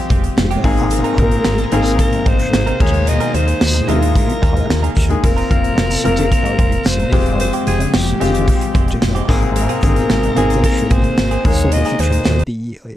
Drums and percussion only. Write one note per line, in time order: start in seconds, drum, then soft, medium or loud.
0.10 kick loud
0.10 closed hi-hat medium
0.24 closed hi-hat soft
0.38 snare loud
0.38 tambourine medium
0.51 closed hi-hat medium
0.64 kick loud
0.64 open hi-hat medium
0.77 closed hi-hat soft
0.91 closed hi-hat loud
1.04 closed hi-hat medium
1.18 kick medium
1.18 closed hi-hat medium
1.31 closed hi-hat medium
1.44 snare loud
1.44 tambourine medium
1.58 closed hi-hat medium
1.72 closed hi-hat medium
1.85 closed hi-hat medium
1.99 kick medium
1.99 closed hi-hat medium
2.12 closed hi-hat medium
2.26 kick loud
2.26 closed hi-hat medium
2.39 closed hi-hat medium
2.53 snare loud
2.53 tambourine medium
2.67 closed hi-hat medium
2.80 kick loud
2.80 crash medium
2.94 closed hi-hat soft
3.07 closed hi-hat loud
3.20 closed hi-hat medium
3.34 closed hi-hat medium
3.48 closed hi-hat medium
3.61 snare loud
3.61 tambourine medium
3.75 closed hi-hat medium
3.89 closed hi-hat medium
4.02 closed hi-hat medium
4.15 kick medium
4.15 closed hi-hat medium
4.29 closed hi-hat medium
4.43 kick loud
4.43 closed hi-hat medium
4.57 closed hi-hat soft
4.70 snare loud
4.70 tambourine medium
4.84 closed hi-hat medium
4.97 kick medium
4.97 open hi-hat medium
5.10 closed hi-hat soft
5.24 kick loud
5.24 closed hi-hat loud
5.38 closed hi-hat medium
5.51 kick medium
5.51 closed hi-hat medium
5.64 closed hi-hat medium
5.78 snare loud
5.78 tambourine medium
5.91 closed hi-hat medium
6.05 closed hi-hat medium
6.19 closed hi-hat medium
6.32 kick medium
6.32 closed hi-hat loud
6.45 closed hi-hat medium
6.59 kick loud
6.59 closed hi-hat medium
6.72 closed hi-hat soft
6.86 snare loud
6.86 tambourine medium
6.99 closed hi-hat medium
7.13 kick loud
7.13 open hi-hat medium
7.26 closed hi-hat medium
7.40 closed hi-hat loud
7.53 closed hi-hat medium
7.67 closed hi-hat medium
7.80 closed hi-hat medium
7.94 snare loud
7.94 tambourine medium
8.07 closed hi-hat medium
8.21 closed hi-hat medium
8.35 closed hi-hat medium
8.48 kick medium
8.48 closed hi-hat medium
8.61 closed hi-hat medium
8.75 kick loud
8.75 closed hi-hat medium
8.88 closed hi-hat soft
9.02 snare loud
9.02 tambourine medium
9.16 closed hi-hat medium
9.29 kick loud
9.29 open hi-hat medium
9.43 closed hi-hat soft
9.56 closed hi-hat loud
9.69 closed hi-hat soft
9.83 kick medium
9.83 closed hi-hat medium
9.96 closed hi-hat medium
10.10 snare loud
10.10 tambourine medium
10.23 closed hi-hat medium
10.37 closed hi-hat medium
10.50 closed hi-hat medium
10.64 kick medium
10.64 closed hi-hat medium
10.77 closed hi-hat medium
10.91 kick loud
10.91 closed hi-hat medium
11.04 closed hi-hat soft
11.18 snare loud
11.18 tambourine medium
11.31 closed hi-hat medium
11.45 kick loud
11.45 open hi-hat medium
11.58 closed hi-hat soft
11.72 closed hi-hat loud
11.85 closed hi-hat soft
11.99 closed hi-hat medium
12.12 closed hi-hat medium
12.25 snare loud
12.25 tambourine medium
12.39 closed hi-hat medium